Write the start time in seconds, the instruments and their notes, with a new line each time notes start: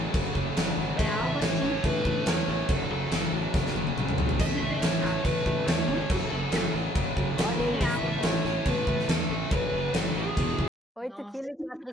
Already playing: distorted electric guitar F#2 C#3 F#3 A3
0.14 fingered electric bass F#1, distorted electric guitar F#2 C#3 F#3, kick, crash
0.35 fingered electric bass F#1, distorted electric guitar F#2 C#3 F#3, kick
0.57 fingered electric bass F#1, distorted electric guitar F#2 C#3 F#3, snare, crash
0.77 fingered electric bass G#1, distorted electric guitar F#2 C#3 F#3
0.98 fingered electric bass A1, distorted electric guitar A2 E3 A3, lead electric guitar E5, kick, crash
1.20 fingered electric bass A1, distorted electric guitar A2 E3 A3
1.41 fingered electric bass A1, distorted electric guitar A2 E3 A3, lead electric guitar C#5, snare, crash
1.62 fingered electric bass A1, distorted electric guitar A2 E3 A3
1.84 fingered electric bass A1, distorted electric guitar A2 E3 A3, lead electric guitar B4, kick, crash
2.05 fingered electric bass A1, distorted electric guitar A2 E3 A3, kick
2.26 fingered electric bass E2, distorted electric guitar A2 E3 A3, lead electric guitar C#5, snare, crash
2.47 fingered electric bass A1, distorted electric guitar A2 E3 A3, lead electric guitar C#5
2.69 fingered electric bass F#1, distorted electric guitar F#2 C#3 F#3, lead electric guitar A4, kick, crash
2.90 fingered electric bass F#1, distorted electric guitar F#2 C#3 F#3, lead electric guitar A4
3.11 fingered electric bass F#1, distorted electric guitar F#2 C#3 F#3, snare, crash
3.32 fingered electric bass A1, distorted electric guitar F#2 C#3 F#3
3.54 fingered electric bass F#1, distorted electric guitar F#2 C#3 F#3, kick, snare
3.66 snare
3.75 fingered electric bass F#1, distorted electric guitar F#2 C#3 F#3, high tom
3.87 high tom
3.97 fingered electric bass F#1, distorted electric guitar F#2 C#3 F#3, mid tom
4.08 mid tom
4.18 fingered electric bass B1, distorted electric guitar F#2 C#3 F#3, floor tom
4.29 floor tom
4.39 fingered electric bass A1, distorted electric guitar A2 E3 A3, lead electric guitar E5, kick, splash, crash
4.60 fingered electric bass A1, distorted electric guitar A2 E3 A3
4.81 fingered electric bass A1, distorted electric guitar A2 E3 A3, lead electric guitar C#5, snare, crash
5.02 fingered electric bass A1, distorted electric guitar A2 E3 A3, snare
5.24 fingered electric bass A1, distorted electric guitar A2 E3 A3, lead electric guitar B4, kick, crash
5.45 fingered electric bass A1, distorted electric guitar A2 E3 A3, kick
5.67 fingered electric bass E2, distorted electric guitar A2 E3 A3, lead electric guitar C#5, snare, crash
5.88 fingered electric bass G#1, distorted electric guitar A2 E3 A3, lead electric guitar C#5
6.10 fingered electric bass F#1, distorted electric guitar F#2 C#3 F#3, lead electric guitar A4, kick, crash
6.31 fingered electric bass F#1, distorted electric guitar F#2 C#3 F#3, lead electric guitar A4
6.52 fingered electric bass F#1, distorted electric guitar F#2 C#3 F#3, snare, crash
6.73 fingered electric bass A1, distorted electric guitar F#2 C#3 F#3
6.95 fingered electric bass F#1, distorted electric guitar F#2 C#3 F#3, kick, crash
7.15 fingered electric bass F#1, distorted electric guitar F#2 C#3 F#3, kick
7.37 fingered electric bass F#1, distorted electric guitar F#2 C#3 F#3, snare, crash
7.59 fingered electric bass G#1, distorted electric guitar F#2 C#3 F#3
7.80 fingered electric bass A1, distorted electric guitar A2 E3 A3, lead electric guitar E5, kick, crash
8.01 fingered electric bass A1, distorted electric guitar A2 E3 A3
8.23 fingered electric bass A1, distorted electric guitar A2 E3 A3, lead electric guitar C#5, snare, crash
8.44 fingered electric bass A1, distorted electric guitar A2 E3 A3, snare
8.65 fingered electric bass A1, distorted electric guitar A2 E3 A3, lead electric guitar B4, kick, crash
8.87 fingered electric bass A1, distorted electric guitar A2 E3 A3, kick
8.99 snare
9.08 fingered electric bass E2, distorted electric guitar A2 E3 A3, lead electric guitar A4, snare, crash
9.29 fingered electric bass A1, distorted electric guitar A2 E3 A3, lead electric guitar A4
9.51 fingered electric bass F#1, distorted electric guitar F#2 C#3 F#3, lead electric guitar B4, kick, crash
9.72 fingered electric bass F#1, distorted electric guitar F#2 C#3 F#3
9.93 fingered electric bass F#1, distorted electric guitar F#2 C#3 F#3, lead electric guitar A4, snare, crash
10.15 fingered electric bass A1, distorted electric guitar F#2 C#3 F#3, lead electric guitar G#4
10.36 fingered electric bass E1, distorted electric guitar E2 B2 E3, kick, crash
10.59 fingered electric bass E1, distorted electric guitar E2 B2 E3, kick